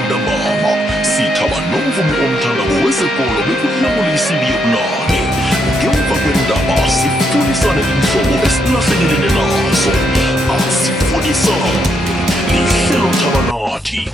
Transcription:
<<
  \new Staff \with { instrumentName = "Electric slide guitar" } { \time 4/4 \key c \phrygian \tempo 4 = 142 c''4 ees''4 ees''4. r8 | c''4 bes'4 g'8 g'8 bes'4 | c''4 ees''4 ees''4. r8 | g''4 e''4 c''8 c''8 e''4 |
g''4 e''4 c''8 c''8 e''4 | c''4 bes'4 g'4 bes'8 c''8~ | c''2. r4 | r1 | }
  \new Staff \with { instrumentName = "Tonewheel organ" } { \time 4/4 \key c \phrygian r1 | r1 | r1 | r1 |
r1 | r1 | r1 | r4. <f aes c' e' f'>8 <aes f'>8 <f' aes'>8 <f' aes'>8 <g' bes'>8 | }
  \new Staff \with { instrumentName = "Overdriven electric guitar" } { \time 4/4 \key c \phrygian <aes, ees c' ees'>8 ees8 aes8 c'8 ees8 c'8 ees'8 ees8 | ees8 g8 c'8 g'8 g8 g'8 bes'8 g'8 | ees8 g8 c'8 g'8 g8 g'8 bes'8 g'8 | c8 e8 g8 c'8 e8 c'8 e'8 c'8 |
c8 e8 g8 c'8 e8 c'8 e'8 c'8 | c8 e8 g8 c'8 e8 c'8 e'8 c'8 | c8 e8 g8 c'8 e8 c'8 e'8 c'8 | <f aes c' f'>1 | }
  \new Staff \with { instrumentName = "Distorted electric guitar" } { \clef bass \time 4/4 \key c \phrygian <aes, c' ees' aes'>8 ees8 aes8 c'8 ees'8 c'8 aes'8 ees8 | ees8 bes8 ees8 bes8 c'8 bes8 g'8 c'8 | ees8 bes8 ees8 bes8 c'8 bes8 g'8 c'8 | c8 e8 e8 g8 c'8 g8 e'8 c'8 |
c8 e8 e8 g8 c'8 g8 e'8 c'8 | c8 e8 e8 g8 c'8 g8 e'8 c'8 | c8 e8 e8 g8 c'8 g8 e'8 c'8 | <f, c f aes c' aes'>4. <f, c f aes c' aes'>4. <f, c f aes c' aes'>4 | }
  \new Staff \with { instrumentName = "Fingered electric bass" } { \clef bass \time 4/4 \key c \phrygian r1 | r1 | r1 | c,2 c,4. c,8 |
c2 c,4. c16 r16 | c,2 c,4. c,8 | c2 c,4. c,16 r16 | f,4. f,8 f4. f,8 | }
  \new DrumStaff \with { instrumentName = "Drums" } \drummode { \time 4/4 r4 r4 r4 r4 | r4 r4 r4 r4 | r4 r4 r4 r4 | <hh bd>8 hh8 <hh sn>8 hh8 <hh bd>8 hh8 <hh sn>8 <hh bd>8 |
<hh bd>8 hh8 <hh sn>8 hh8 <hh bd>8 hh8 <hh sn>8 <hh bd>16 sn16 | <hh bd>8 hh8 <hh sn>8 hh8 <hh bd>8 hh8 <hh sn>8 <hh bd>8 | <hh bd>8 hh8 <hh sn>8 hh8 <hh bd>8 hh8 <hh sn>8 sn16 tomfh16 | <bd cymr>8 cymr8 <cymr sn>8 <bd cymr>8 <bd cymr>8 cymr8 <cymr sn>8 <bd cymr>8 | }
>>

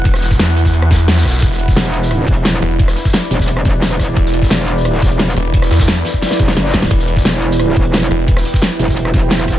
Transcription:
<<
  \new Staff \with { instrumentName = "Ambient pad" } { \time 4/4 \key e \minor \tempo 4 = 175 << { fis''1 | d''1~ | d''1~ | d''1~ |
d''1 | g''1~ | g''1 | } \\ { <e' b'>1~ | <e' b'>1~ | <e' b'>1~ | <e' b'>1~ |
<e' b'>1~ | <e' b'>1~ | <e' b'>1 | } >> }
  \new Staff \with { instrumentName = "Detuned saw bass" } { \clef bass \time 4/4 \key e \minor e,,8 e,,8 e,2~ e,8 b,,8 | e,,4 r2 r8 e,,8~ | e,,8 r2. r8 | e,,4 r2 r8 e,,8~ |
e,,8 e,4 r2 r8 | e,,4 r2 r8 e,,8~ | e,,8 r2. r8 | }
  \new Staff \with { instrumentName = "Wobble bass" } { \clef bass \time 4/4 \key e \minor r1 | r4 e,,4. e,,4 r8 | r4. e,,2~ e,,8 | r4 e,,4. e,,4 r8 |
r2 r8 e,,8 fis,,4 | r4 e,,4. e,,4 r8 | r4. e,,2~ e,,8 | }
  \new DrumStaff \with { instrumentName = "Drums" } \drummode { \time 4/4 <hh bd>16 <ss sn>16 <hh sn>16 <bd sn>16 <hh sn>8 <hh hho>16 <bd sn>16 hh16 <hh ss>16 <hh bd sn>8 <hh sn>16 <hh ss sn>32 <hh sn>32 <hh bd ss sn>32 <hh sn>32 <hh sn>32 <hh sn>32 | <hh bd>16 sn16 hh16 <bd sn>16 <hh sn>8 hh16 sn16 <hh ss>8 <hh hho bd>16 hh16 <hh sn>8 <hh ss>16 hh16 | <hh bd>16 <ss sn>16 <hh sn>16 <bd sn>16 <hh sn>8 <hh hho>16 <bd sn>16 hh16 <hh ss>16 <hh bd sn>8 <hh sn>16 <hh ss>16 <hh bd ss sn>8 | <hh bd>16 sn16 hh16 <bd sn>16 <hh sn>8 hh16 sn16 <hh ss>16 hh16 <hh bd sn>16 hh16 <hh sn>16 sn16 <hh ss>16 hh16 |
<hh bd>16 <ss sn>16 <hh sn>16 <hh bd sn>16 <hh sn>8 <hh hho sn>16 bd16 <hh sn>32 <hh sn>32 <hh sn>16 <hh bd>16 sn16 <hh sn>16 sn16 <hh bd sn>16 sn16 | <hh bd>16 sn16 hh16 <bd sn>16 <hh sn>8 hh16 sn16 <hh ss>8 <hh hho bd>16 hh16 <hh sn>8 <hh ss>16 hh16 | <hh bd>16 <ss sn>16 <hh sn>16 <bd sn>16 <hh sn>8 <hh hho>16 <bd sn>16 hh16 <hh ss>16 <hh bd sn>8 <hh sn>16 <hh ss>16 <hh bd ss sn>8 | }
>>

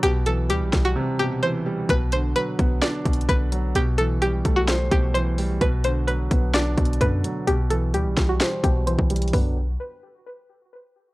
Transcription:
<<
  \new Staff \with { instrumentName = "Synth pluck" } { \time 4/4 \key b \phrygian \tempo 4 = 129 g'8 a'8 g'8. fis'8. g'8 c''4 | b'8 c''8 b'4 d''4 b'8 r8 | g'8 a'8 g'8. fis'8. g'8 c''4 | b'8 c''8 b'4 d''4 b'8 r8 |
g'8 a'8 g'8. fis'8. g'8 c''4 | b'8 r2. r8 | }
  \new Staff \with { instrumentName = "Grand piano" } { \clef bass \time 4/4 \key b \phrygian b,8 e8 g4 c8 b,8 e8 g8 | b,8 d8 fis8 b8 d'8 b,8 d8 fis8 | b,8 e8 g8 a8 c''8 b,8 e8 g8 | b,8 d8 fis8 b8 d'8 b,8 d8 fis8 |
b,8 e8 g4 c''8 b,8 e8 g8 | <d fis b d'>8 r2. r8 | }
  \new Staff \with { instrumentName = "808-style bass" } { \clef bass \time 4/4 \key b \phrygian b,,4 d,16 b,,16 b,,8 r2 | b,,4 r8 b,,8 r8 b,,8 b,,4 | b,,4. b,,4 b,,4. | b,,4. b,,4 b,,8 fis,8 r8 |
b,,4 d,16 b,,16 b,,8 r8 b,,8. b,,8. | b,,4 r2. | }
  \new DrumStaff \with { instrumentName = "Drums" } \drummode { \time 4/4 hh8 hh8 hh8 <hh bd sn>8 r4 r4 | <hh bd>8 hh8 hh8 <hh bd>8 \tuplet 3/2 { <hh sn>16 r16 r16 <hh bd>16 hh16 hh16 } <hh bd>8 hh8 | hh8 hh8 hh8 <hh bd>8 <hh sn>8 <hh bd>8 hh8 hho8 | <hh bd>8 hh8 hh8 <hh bd>8 \tuplet 3/2 { <hh sn>16 r16 r16 <hh bd>16 hh16 hh16 } <hh bd>8 hh8 |
hh8 hh8 hh8 <hh bd sn>8 <hh sn>8 <hh bd>8 hh16 bd16 hh32 hh32 hh32 hh32 | <hho bd tomfh>4 r4 r4 r4 | }
>>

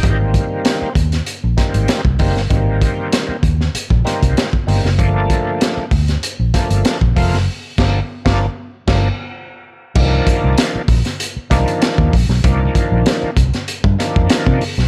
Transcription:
<<
  \new Staff \with { instrumentName = "Tonewheel organ" } { \time 4/4 \key c \dorian \tempo 4 = 97 <ees' g'>16 r2. r8. | r1 | r1 | r1 |
r1 | r1 | }
  \new Staff \with { instrumentName = "Tonewheel organ" } { \time 4/4 \key c \dorian <ees g bes b c'>4. r4 <ees g bes c'>8. r16 <ees g bes c'>16 r16 | <ees g bes c'>4. r4 <ees g bes c'>8. r16 <ees g bes c'>16 r16 | <f a bes d'>4. r4 <f a bes d'>8. r16 <f a bes f'>16 r16 | r8 <f bes d'>8 r16 <f bes d'>8 r8 <f bes d'>8 r4 r16 |
<ees f bes d'>4. r4 <ees f bes d'>4 r8 | <ees f bes d'>4. r4 <ees f bes d'>4 r8 | }
  \new Staff \with { instrumentName = "Fingered electric bass" } { \clef bass \time 4/4 \key c \dorian aes,,8. r8. ees,8 r16 bes,,16 r16 aes,,16 r16 c,16 fis,,16 g,,16 | aes,,8. r8. ees,8 r16 bes,,16 r16 c,16 r8 g,,16 fis,,16 | g,,8. r8. d,8 r16 bes,,16 r16 g,,16 r16 bes,,16 f,,16 fis,,16 | r8 g,,8 r16 g,,8 r8 g,,8 r4 r16 |
c,8 r16 c,16 r8 bes,,16 r8. c,16 r8 ees,16 bes,,16 b,,16 | c,8 r16 bes,,16 r8 c,16 r8 g,16 r16 f,16 r16 c16 r16 b,,16 | }
  \new DrumStaff \with { instrumentName = "Drums" } \drummode { \time 4/4 <hh bd>8 <hh bd>8 <hh sn>8 <hh bd>16 <hh sn>16 hh8 <hh bd sn>16 hh16 <hh sn>16 bd16 <hho bd>16 sn16 | <hh bd>8 <hh bd>8 <hh sn>8 <hh bd>16 sn16 hh16 bd16 <hh sn>16 <hh bd>16 <hh sn>16 bd16 hho16 sn16 | <hh bd>8 <hh bd>8 <hh sn>8 <hho bd>16 <hh sn>16 hh8 <hh bd sn>16 hh16 <hh sn>16 bd16 <hho bd>16 sn16 | r8 <cymc bd sn>8 r16 <bd sn>8. r16 <cymc bd sn>8. r4 |
<cymc bd>8 <hh bd>8 <hh sn>8 <hho bd>16 <hh sn>16 hh8 <hh bd sn>16 hh16 <hh sn>16 bd16 <hho bd>16 sn16 | <hh bd>8 <hh bd>8 <hh sn>8 <hh bd>16 <hh sn>16 hh16 bd16 <hh sn>16 bd16 <hh sn>16 bd16 hho16 sn16 | }
>>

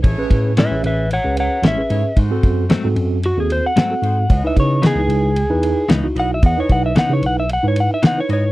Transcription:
<<
  \new Staff \with { instrumentName = "Electric slide guitar" } { \time 4/4 \key cis \minor \tempo 4 = 113 r4 <b' e''>8 <b' e''>8 <cis'' fis''>8 <cis'' fis''>8 e''4 | r2 fis'16 gis'16 bis'16 fis''4~ fis''16~ | fis''16 e''16 cis''8 gis'2 r8 fis''16 e''16 | fis''16 cis''16 fis''16 e''16 fis''16 cis''16 fis''16 e''16 fis''16 cis''16 fis''16 e''16 fis''16 cis''16 cis''8 | }
  \new Staff \with { instrumentName = "Horn section" } { \time 4/4 \key cis \minor <a e' gis' cis''>4 r2 r8 <e' gis' a' cis''>16 r16 | <gis fis' a' bis'>4 r2 r8 <fis' gis' a' bis'>16 r16 | <e b' cis'' dis''>4 r2 r8 <e' b' cis'' dis''>16 r16 | <e b' cis'' dis''>4 r2 r8 <e' b' cis'' dis''>16 r16 | }
  \new Staff \with { instrumentName = "Tine electric piano" } { \time 4/4 \key cis \minor r16 <cis' gis' b'>8. r16 <cis' gis' cis''>8. r16 <cis' gis' b'>8. r16 <cis' gis' b'>8. | r16 <bis fis' a'>8. r16 <bis fis' a'>8. r16 <bis fis' a'>8. r16 <bis fis' a'>8. | r16 <dis' e' b'>8. r16 <dis' e' b'>8. r16 <dis' e' b'>8. r16 <dis' e' fis'>8. | r16 <dis' e' b'>8. r16 <dis' e' b'>8. r16 <dis' e' b'>8. r16 <dis' e' b'>8. | }
  \new Staff \with { instrumentName = "Clean electric guitar" } { \clef bass \time 4/4 \key cis \minor r4 <a, gis cis' e'>8 r4. <a, gis cis' e'>8 r8 | r4 <gis, fis a bis>8 r4. <gis, fis a bis>8 r8 | r4 <cis e b dis'>8 r4. <cis e b dis'>8 r8 | r4 <cis e b dis'>8 r4. <cis e b dis'>8 r8 | }
  \new Staff \with { instrumentName = "Tine electric piano" } { \clef bass \time 4/4 \key cis \minor a,,16 a,,16 a,8. a,,16 a,,8. cis,8 r16 a,,16 a,,16 gis,16 r16 | gis,16 gis,16 fis,8 r16 gis,16 fis,8. dis,8 r8. gis,8 | cis,16 cis,16 cis8. cis,16 cis,8. e,8 r16 cis,16 cis,16 b,,8 | e,16 cis,16 b,,8 r16 cis16 b,,8. gis,8 r8. gis,8 | }
  \new DrumStaff \with { instrumentName = "Drums" } \drummode { \time 4/4 <bd cymr>8 <bd cymr>8 <cymr sn>8 cymr8 cymr8 cymr8 <cymr sn>8 cymr8 | <bd cymr>8 <bd cymr>8 <cymr sn>8 cymr8 cymr8 cymr8 <cymr sn>8 cymr8 | <bd cymr>8 <bd cymr>8 <cymr sn>8 cymr8 cymr8 cymr8 <cymr sn>8 cymr8 | <bd cymr>8 <bd cymr>8 <cymr sn>8 cymr8 cymr8 cymr8 <cymr sn>8 cymr8 | }
>>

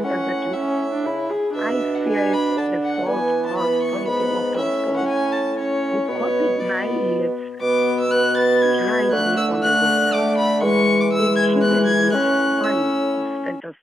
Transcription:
<<
  \new Staff \with { instrumentName = "Violin" } { \time 3/4 \key b \dorian \tempo 4 = 119 fis''4 e''4. r8 | e''8. fis''16 gis''8 b''8 a''8 fis''8 | gis''8. a''16 b''8 cis'''8 b''4 | e''8. fis''16 gis''8 a''8 cis''4 |
cis''4 d''4 r4 | d'''8. e'''16 fis'''8 a'''8 gis'''4 | fis'''8 e'''8 fis'''4 d'''8 b''8 | cis'''8. d'''16 e'''8 gis'''8 fis'''8 gis'''8 |
fis'''4 e'''4 r4 | }
  \new Staff \with { instrumentName = "Viola" } { \time 3/4 \key b \dorian cis'4 cis'8. d'16 e'8 gis'8 | d'2. | b4 b4 b4 | cis'2 cis'4 |
b4 b4. r8 | b4 b2 | a4 a4 a4 | gis4 gis2 |
cis'4 cis'4. r8 | }
  \new Staff \with { instrumentName = "Bassoon" } { \clef bass \time 3/4 \key b \dorian a,2 cis8 r8 | b,2 d4 | e2 gis,4 | a,2. |
b,2~ b,8 r8 | b,2. | d2. | e2. |
a,2~ a,8 r8 | }
>>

